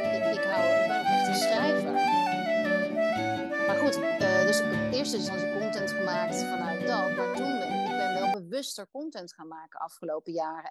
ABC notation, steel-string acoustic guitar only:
X:1
M:6/8
L:1/16
Q:3/8=115
K:D
V:1 name="Steel-string acoustic guitar"
[A,,A,CEA]2 [A,CEA] [CEA]2 [CEA] [A,,A,CEA]2 [A,CEA] [CEA]2 [CEA] | [G,B,DG]2 [G,B,DG] [B,DG]2 [B,DG] [G,B,DG]2 [G,B,DG] [B,DG]2 [B,DG] | [F,A,DF]2 [F,A,DF] [A,DF]2 [A,DF] [F,A,DF]2 [F,A,DF] [A,DF]2 [A,DF] | [A,,A,CEA]2 [A,CEA] [CEA]2 [CEA] [A,,A,CEA]2 [A,CEA] [CEA]2 [CEA] |
[D,,A,,D,A,DF]2 [D,A,DF] [D,A,DF]2 [D,A,DF] [D,,A,,D,A,DF]2 [D,A,DF] [D,A,DF]2 [D,A,DF] | [D,,A,,D,A,DF] [D,A,DF]2 [D,A,DF] [D,A,DF]2 [D,,A,,D,A,DF] [D,A,DF]2 [D,A,DF] [D,A,DF]2 | [D,,D,F,B,DF] [F,B,DF]2 [F,B,DF] [F,B,DF]2 [D,,D,F,B,DF] [F,B,DF]2 [F,B,DF] [F,B,DF]2 | [G,B,DG] [B,DG]2 [B,DG] [G,B,DG]2 [G,B,DG] [B,DG]2 [B,DG] [G,B,DG]2 |]